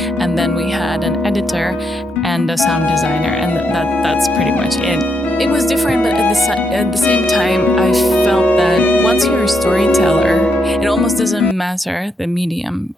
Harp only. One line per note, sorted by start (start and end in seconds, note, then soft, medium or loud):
0.00 0.16 B3 medium
0.00 0.38 C#4 medium
0.00 0.83 D#4 medium
0.17 1.05 B3 medium
0.38 2.59 C#4 medium
0.84 1.49 D#4 medium
1.05 2.15 B3 medium
1.50 1.71 D#4 medium
1.72 3.09 D#4 medium
2.16 2.37 B3 medium
2.38 4.36 B3 medium
2.60 3.24 C#4 medium
3.03 3.68 E4 medium
3.25 4.80 C#4 medium
3.69 3.91 E4 medium
3.91 5.24 E4 medium
4.36 4.58 B3 medium
4.58 6.57 B3 medium
4.81 5.46 C#4 medium
5.24 5.90 E4 medium
5.46 7.01 C#4 medium
5.91 6.11 E4 medium
6.12 7.51 E4 medium
6.57 6.78 B3 medium
6.79 7.66 B3 medium
7.01 9.20 C#4 medium
7.45 8.11 D#4 medium
7.66 8.77 B3 medium
8.11 8.32 D#4 medium
8.33 9.71 D#4 medium
8.77 8.99 B3 medium
8.99 10.96 B3 medium
9.21 9.86 C#4 medium
9.65 10.29 E4 medium
9.87 11.51 C#4 medium
10.30 10.52 E4 medium
10.52 11.51 E4 medium
10.97 11.18 B3 medium
11.18 11.39 B3 medium
11.40 11.51 B3 medium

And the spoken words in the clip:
And then we had an editor and a sound designer. And that that's pretty much it. It was different but at the at the same time i felt that once you're a storyteller it almost doesn't matter the medium.